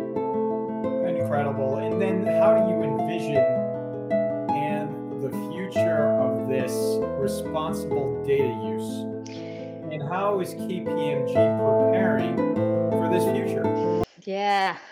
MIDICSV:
0, 0, Header, 1, 2, 480
1, 0, Start_track
1, 0, Key_signature, 0, "minor"
1, 0, Tempo, 708383
1, 806, Time_signature, 6, 3, 24, 8
1, 1781, Tempo, 753769
1, 3221, Tempo, 855920
1, 4661, Tempo, 949367
1, 6101, Tempo, 1048951
1, 6581, Tempo, 818554
1, 7061, Tempo, 733496
1, 8280, End_track
2, 0, Start_track
2, 0, Title_t, "Nylon-string guitar"
2, 0, Program_c, 0, 24
2, 0, Note_on_c, 0, 48, 57
2, 0, Note_on_c, 0, 57, 42
2, 0, Note_on_c, 0, 60, 47
2, 0, Note_on_c, 0, 64, 47
2, 0, Note_on_c, 0, 67, 61
2, 93, Note_off_c, 0, 67, 0
2, 98, Note_off_c, 0, 60, 0
2, 105, Note_on_c, 0, 60, 46
2, 106, Note_off_c, 0, 64, 0
2, 109, Note_on_c, 0, 69, 74
2, 218, Note_off_c, 0, 57, 0
2, 227, Note_on_c, 0, 57, 50
2, 342, Note_on_c, 0, 64, 46
2, 454, Note_off_c, 0, 57, 0
2, 462, Note_on_c, 0, 57, 40
2, 558, Note_off_c, 0, 69, 0
2, 567, Note_off_c, 0, 60, 0
2, 568, Note_on_c, 0, 72, 84
2, 575, Note_on_c, 0, 60, 49
2, 686, Note_off_c, 0, 64, 0
2, 694, Note_on_c, 0, 64, 45
2, 779, Note_off_c, 0, 48, 0
2, 805, Note_on_c, 0, 45, 59
2, 807, Note_off_c, 0, 60, 0
2, 808, Note_off_c, 0, 57, 0
2, 808, Note_off_c, 0, 64, 0
2, 929, Note_on_c, 0, 57, 49
2, 1054, Note_on_c, 0, 64, 46
2, 1164, Note_on_c, 0, 69, 56
2, 1261, Note_off_c, 0, 72, 0
2, 1290, Note_off_c, 0, 57, 0
2, 1296, Note_on_c, 0, 74, 88
2, 1298, Note_on_c, 0, 57, 49
2, 1409, Note_off_c, 0, 64, 0
2, 1417, Note_on_c, 0, 64, 55
2, 1529, Note_off_c, 0, 74, 0
2, 1532, Note_on_c, 0, 76, 86
2, 1535, Note_on_c, 0, 52, 49
2, 1653, Note_off_c, 0, 57, 0
2, 1661, Note_on_c, 0, 57, 51
2, 1778, Note_off_c, 0, 64, 0
2, 1786, Note_on_c, 0, 64, 50
2, 1885, Note_off_c, 0, 69, 0
2, 1892, Note_on_c, 0, 69, 51
2, 1991, Note_off_c, 0, 76, 0
2, 2004, Note_off_c, 0, 57, 0
2, 2009, Note_off_c, 0, 45, 0
2, 2009, Note_on_c, 0, 77, 91
2, 2012, Note_on_c, 0, 57, 50
2, 2125, Note_off_c, 0, 64, 0
2, 2133, Note_on_c, 0, 64, 50
2, 2237, Note_off_c, 0, 77, 0
2, 2242, Note_on_c, 0, 76, 94
2, 2245, Note_off_c, 0, 52, 0
2, 2246, Note_off_c, 0, 69, 0
2, 2248, Note_off_c, 0, 57, 0
2, 2248, Note_on_c, 0, 47, 69
2, 2250, Note_off_c, 0, 64, 0
2, 2371, Note_on_c, 0, 56, 49
2, 2489, Note_on_c, 0, 62, 52
2, 2611, Note_on_c, 0, 68, 54
2, 2704, Note_off_c, 0, 76, 0
2, 2717, Note_off_c, 0, 56, 0
2, 2721, Note_on_c, 0, 76, 86
2, 2725, Note_on_c, 0, 56, 55
2, 2836, Note_off_c, 0, 62, 0
2, 2843, Note_on_c, 0, 62, 54
2, 2955, Note_off_c, 0, 76, 0
2, 2960, Note_on_c, 0, 59, 47
2, 2964, Note_on_c, 0, 80, 95
2, 3085, Note_off_c, 0, 56, 0
2, 3093, Note_on_c, 0, 56, 53
2, 3218, Note_off_c, 0, 62, 0
2, 3225, Note_on_c, 0, 62, 51
2, 3338, Note_off_c, 0, 68, 0
2, 3344, Note_on_c, 0, 68, 51
2, 3443, Note_off_c, 0, 80, 0
2, 3461, Note_off_c, 0, 56, 0
2, 3465, Note_on_c, 0, 71, 83
2, 3468, Note_on_c, 0, 56, 51
2, 3584, Note_off_c, 0, 62, 0
2, 3590, Note_on_c, 0, 62, 51
2, 3688, Note_off_c, 0, 47, 0
2, 3701, Note_off_c, 0, 71, 0
2, 3707, Note_off_c, 0, 59, 0
2, 3707, Note_on_c, 0, 76, 86
2, 3709, Note_off_c, 0, 56, 0
2, 3711, Note_off_c, 0, 62, 0
2, 3712, Note_off_c, 0, 68, 0
2, 3712, Note_on_c, 0, 45, 67
2, 3831, Note_on_c, 0, 57, 54
2, 3945, Note_on_c, 0, 60, 50
2, 4060, Note_on_c, 0, 69, 52
2, 4160, Note_off_c, 0, 76, 0
2, 4174, Note_off_c, 0, 57, 0
2, 4177, Note_on_c, 0, 74, 82
2, 4180, Note_on_c, 0, 57, 50
2, 4291, Note_off_c, 0, 60, 0
2, 4298, Note_on_c, 0, 60, 47
2, 4397, Note_off_c, 0, 45, 0
2, 4406, Note_off_c, 0, 74, 0
2, 4413, Note_on_c, 0, 40, 54
2, 4414, Note_on_c, 0, 72, 78
2, 4416, Note_off_c, 0, 69, 0
2, 4417, Note_off_c, 0, 60, 0
2, 4418, Note_off_c, 0, 57, 0
2, 4529, Note_on_c, 0, 56, 48
2, 4650, Note_off_c, 0, 72, 0
2, 4657, Note_on_c, 0, 62, 45
2, 4657, Note_on_c, 0, 71, 66
2, 4766, Note_off_c, 0, 56, 0
2, 4772, Note_on_c, 0, 56, 42
2, 4882, Note_off_c, 0, 71, 0
2, 4890, Note_on_c, 0, 47, 43
2, 4890, Note_on_c, 0, 68, 73
2, 5001, Note_off_c, 0, 62, 0
2, 5007, Note_on_c, 0, 62, 42
2, 5118, Note_off_c, 0, 40, 0
2, 5127, Note_off_c, 0, 68, 0
2, 5133, Note_on_c, 0, 69, 68
2, 5135, Note_off_c, 0, 47, 0
2, 5136, Note_off_c, 0, 62, 0
2, 5137, Note_on_c, 0, 45, 52
2, 5138, Note_off_c, 0, 56, 0
2, 5257, Note_on_c, 0, 57, 44
2, 5384, Note_on_c, 0, 60, 40
2, 5495, Note_off_c, 0, 57, 0
2, 5501, Note_on_c, 0, 57, 41
2, 5621, Note_on_c, 0, 52, 40
2, 5731, Note_off_c, 0, 60, 0
2, 5737, Note_on_c, 0, 60, 39
2, 5851, Note_off_c, 0, 52, 0
2, 5857, Note_on_c, 0, 52, 39
2, 5972, Note_off_c, 0, 57, 0
2, 5978, Note_on_c, 0, 57, 43
2, 6105, Note_off_c, 0, 60, 0
2, 6111, Note_on_c, 0, 60, 41
2, 6225, Note_off_c, 0, 57, 0
2, 6230, Note_on_c, 0, 57, 36
2, 6330, Note_off_c, 0, 69, 0
2, 6349, Note_off_c, 0, 52, 0
2, 6354, Note_on_c, 0, 52, 42
2, 6354, Note_on_c, 0, 71, 71
2, 6360, Note_on_c, 0, 62, 57
2, 6473, Note_off_c, 0, 60, 0
2, 6477, Note_off_c, 0, 62, 0
2, 6479, Note_on_c, 0, 60, 41
2, 6562, Note_off_c, 0, 45, 0
2, 6573, Note_off_c, 0, 71, 0
2, 6580, Note_on_c, 0, 76, 102
2, 6583, Note_off_c, 0, 52, 0
2, 6585, Note_off_c, 0, 60, 0
2, 6585, Note_on_c, 0, 45, 78
2, 6586, Note_off_c, 0, 57, 0
2, 6587, Note_on_c, 0, 69, 77
2, 6716, Note_on_c, 0, 57, 61
2, 6839, Note_on_c, 0, 60, 60
2, 6948, Note_off_c, 0, 57, 0
2, 6955, Note_on_c, 0, 57, 61
2, 7040, Note_off_c, 0, 69, 0
2, 7041, Note_off_c, 0, 76, 0
2, 7068, Note_off_c, 0, 45, 0
2, 7071, Note_on_c, 0, 52, 62
2, 7071, Note_on_c, 0, 74, 99
2, 7076, Note_on_c, 0, 65, 76
2, 7181, Note_off_c, 0, 60, 0
2, 7183, Note_off_c, 0, 65, 0
2, 7187, Note_off_c, 0, 74, 0
2, 7189, Note_on_c, 0, 60, 59
2, 7193, Note_on_c, 0, 71, 98
2, 7201, Note_on_c, 0, 62, 69
2, 7305, Note_off_c, 0, 62, 0
2, 7307, Note_off_c, 0, 57, 0
2, 7307, Note_off_c, 0, 60, 0
2, 7309, Note_off_c, 0, 52, 0
2, 7309, Note_off_c, 0, 71, 0
2, 7314, Note_on_c, 0, 45, 72
2, 7314, Note_on_c, 0, 72, 92
2, 7318, Note_on_c, 0, 64, 73
2, 7436, Note_on_c, 0, 52, 58
2, 7534, Note_off_c, 0, 64, 0
2, 7539, Note_off_c, 0, 72, 0
2, 7546, Note_on_c, 0, 69, 92
2, 7551, Note_on_c, 0, 57, 60
2, 7554, Note_on_c, 0, 60, 67
2, 7660, Note_off_c, 0, 52, 0
2, 7668, Note_on_c, 0, 52, 53
2, 7770, Note_off_c, 0, 57, 0
2, 7771, Note_off_c, 0, 60, 0
2, 7772, Note_off_c, 0, 69, 0
2, 7775, Note_on_c, 0, 67, 91
2, 7778, Note_on_c, 0, 57, 63
2, 7783, Note_on_c, 0, 59, 71
2, 7893, Note_off_c, 0, 52, 0
2, 7901, Note_on_c, 0, 52, 55
2, 8004, Note_off_c, 0, 45, 0
2, 8004, Note_off_c, 0, 59, 0
2, 8007, Note_off_c, 0, 67, 0
2, 8018, Note_off_c, 0, 57, 0
2, 8020, Note_off_c, 0, 52, 0
2, 8021, Note_on_c, 0, 45, 75
2, 8022, Note_on_c, 0, 69, 97
2, 8027, Note_on_c, 0, 62, 72
2, 8145, Note_on_c, 0, 53, 55
2, 8248, Note_off_c, 0, 62, 0
2, 8252, Note_off_c, 0, 69, 0
2, 8260, Note_on_c, 0, 65, 80
2, 8280, Note_off_c, 0, 45, 0
2, 8280, Note_off_c, 0, 53, 0
2, 8280, Note_off_c, 0, 65, 0
2, 8280, End_track
0, 0, End_of_file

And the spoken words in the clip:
Incredible. And then how do you envision and the future of this responsible data use? And how is kpmg preparing for this future? Yeah.